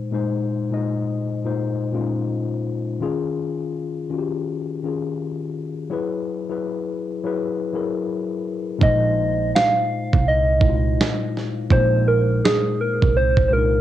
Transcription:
Already playing: tine electric piano A#2 G#3 D#4 C5
0.12 tine electric piano A#2 G#3 D#4 C5
0.71 tine electric piano A#2 G#3 D#4 D#5
1.44 tine electric piano A#2 G#3 D#4 C5
1.92 tine electric piano A#2 G#3 C#4 F4
2.01 tine electric piano D#4
3.00 tine electric piano D#3 C#4 F4 G#4
4.09 tine electric piano D#3 C#4 F4 F#4
4.18 tine electric piano G4
4.83 tine electric piano D#3 C#4 F4 G#4
5.90 tine electric piano F#3 E4 G#4 B4
6.49 tine electric piano F#3 E4 G#4 B4
7.24 tine electric piano F#3 E4 G#4 B4
7.73 tine electric piano F#3 E4 G#4 A#4
8.78 upright bass A#1, tine electric piano A#2 G#3 D#4 C5, kick
8.83 soft synth lead D#5
9.55 soft synth lead F5, snare
10.13 upright bass C2, kick
10.28 soft synth lead D#5
10.60 tine electric piano A#2 G#3 D#4 E4, kick
10.69 tine electric piano F4
11.01 snare
11.37 snare
11.71 upright bass A#1, tine electric piano A#2 G#3 D#4 C5, soft synth lead C5, kick
12.08 soft synth lead A#4
12.45 soft synth lead G#4, snare
12.81 soft synth lead A#4
13.02 upright bass C2, kick
13.17 soft synth lead C5
13.37 kick
13.48 tine electric piano A#2 G#3 D4, soft synth lead C5
13.52 tine electric piano F4, soft synth lead A#4
13.58 tine electric piano D#4

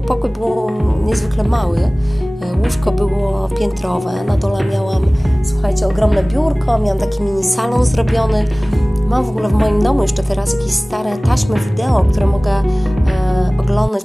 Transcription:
Already playing: 808-style bass G#1, ambient pad B2 G#3 F#4, synth keys G#3 F#4 B4
0.03 nylon-string guitar A#4, closed hi-hat
0.25 nylon-string guitar G#4
0.47 nylon-string guitar F#4, closed hi-hat
0.68 cross-stick, closed hi-hat
0.76 closed hi-hat
0.80 808-style bass G#1, kick, closed hi-hat
0.90 nylon-string guitar D#4, closed hi-hat
1.02 808-style bass D#2
1.12 808-style bass G#1, nylon-string guitar G#4, snare, clap
1.34 closed hi-hat
1.45 808-style bass G#1, kick, closed hi-hat
1.55 cross-stick, open hi-hat
1.67 808-style bass G#2
1.77 808-style bass G#1, ambient pad F#4, nylon-string guitar G#4, kick, closed hi-hat
2.21 nylon-string guitar F#4, closed hi-hat
2.42 nylon-string guitar D#4, cross-stick, closed hi-hat
2.54 808-style bass G#1, kick
2.64 nylon-string guitar D#4, snare, clap, closed hi-hat
2.86 nylon-string guitar F#4
3.08 nylon-string guitar G#4
3.19 closed hi-hat
3.29 closed hi-hat
3.51 nylon-string guitar A#4, closed hi-hat
3.73 nylon-string guitar G#4
3.95 nylon-string guitar F#4, closed hi-hat
4.16 cross-stick, closed hi-hat
4.22 closed hi-hat
4.28 808-style bass G#2, kick, closed hi-hat
4.33 closed hi-hat
4.38 nylon-string guitar D#4, closed hi-hat
4.60 808-style bass G#2, nylon-string guitar G#4, snare, clap
4.81 closed hi-hat
4.93 808-style bass G#1, kick, closed hi-hat
5.03 808-style bass G#1, kick, closed hi-hat
5.09 closed hi-hat
5.15 closed hi-hat
5.20 closed hi-hat
5.25 808-style bass G#1, ambient pad B2 G#3, nylon-string guitar G#4, kick, closed hi-hat
5.68 nylon-string guitar F#4, closed hi-hat
5.90 nylon-string guitar D#4, cross-stick, closed hi-hat
6.02 808-style bass G#1, kick
6.12 nylon-string guitar D#4, snare, clap, closed hi-hat
6.34 nylon-string guitar F#4
6.55 nylon-string guitar G#4
6.67 closed hi-hat
6.77 closed hi-hat
6.99 nylon-string guitar A#4, closed hi-hat
7.21 nylon-string guitar G#4
7.42 nylon-string guitar F#4, closed hi-hat
7.64 cross-stick, closed hi-hat
7.71 closed hi-hat
7.76 808-style bass G#1, kick, closed hi-hat
7.86 nylon-string guitar D#4, closed hi-hat
7.97 808-style bass D#2
8.08 808-style bass G#1, nylon-string guitar G#4, snare, clap
8.29 snare, closed hi-hat
8.41 snare, closed hi-hat
8.51 snare, open hi-hat
8.63 snare
8.68 synth keys G#3
8.73 808-style bass G#1, ambient pad B2 G#3 F#4, synth keys F#4, nylon-string guitar G#4, kick, closed hi-hat
8.78 synth keys B4
9.16 nylon-string guitar F#4, closed hi-hat
9.38 nylon-string guitar D#4, cross-stick, closed hi-hat
9.49 808-style bass G#1, kick
9.60 nylon-string guitar D#4, snare, clap, closed hi-hat
9.81 nylon-string guitar F#4
10.03 nylon-string guitar G#4
10.15 closed hi-hat
10.25 closed hi-hat
10.47 nylon-string guitar A#4, closed hi-hat
10.68 nylon-string guitar G#4
10.90 nylon-string guitar F#4, closed hi-hat
11.12 cross-stick, closed hi-hat
11.18 closed hi-hat
11.23 808-style bass G#2, kick, closed hi-hat
11.29 closed hi-hat
11.34 nylon-string guitar D#4, closed hi-hat
11.55 808-style bass G#2, nylon-string guitar G#4, snare, clap
11.77 closed hi-hat
11.89 808-style bass G#1, kick, closed hi-hat
11.96 808-style bass G#1, synth keys G#3 F#4, kick, closed hi-hat
12.01 synth keys B4, closed hi-hat
12.10 closed hi-hat
12.16 synth keys G#3, closed hi-hat
12.21 808-style bass G#1, ambient pad G#3, synth keys F#4, nylon-string guitar G#4, kick, closed hi-hat
12.25 synth keys B4
12.64 nylon-string guitar F#4, closed hi-hat
12.86 nylon-string guitar D#4, cross-stick, closed hi-hat
12.97 808-style bass G#1, kick
13.07 nylon-string guitar D#4, snare, clap, closed hi-hat
13.29 nylon-string guitar F#4
13.51 nylon-string guitar G#4
13.63 closed hi-hat
13.73 closed hi-hat

